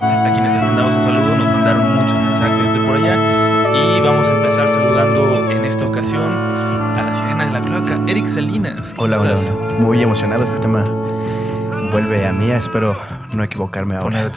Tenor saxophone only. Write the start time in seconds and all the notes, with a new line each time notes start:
0.01 E4
0.61 F#4
1.21 E4
1.83 C#4
2.43 A4
6.10 F#4
6.79 D4
7.53 F#4
9.13 C#4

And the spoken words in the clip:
A quienes les mandamos un saludo, nos mandaron muchos mensajes de por allá. Y vamos a empezar saludando en esta ocasión a la sirena de la cloaca, Eric Salinas. Hola, hola, hola. Muy emocionado este tema. Vuelve a mí, espero no equivocarme ahora.